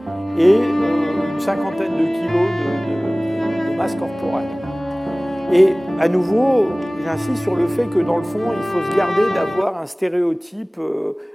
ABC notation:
X:1
M:4/4
L:1/8
Q:1/4=49
K:Aphr
V:1 name="Cello"
D3 E F E2 ^C | ^C2 D4 G2 |]
V:2 name="Grand piano"
(3G,, [G,B,D] [G,B,D] (3[G,B,D] [G,B,D] [G,B,D] (3A,, [G,A,^C] [G,A,C] (3[G,A,C] [G,A,C] [G,A,C] | (3D,, [F,A,D] [F,A,D] (3[F,A,D] [F,A,D] [F,A,D] (3A,, [F,A,D] [F,A,D] (3[F,A,D] [F,A,D] [F,A,D] |]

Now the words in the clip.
et euh, une cinquantaine de kilos de, masse corporelle. Et à nouveau, j'insiste sur le fait que dans le fond, il faut se garder d'avoir un stéréotype euh,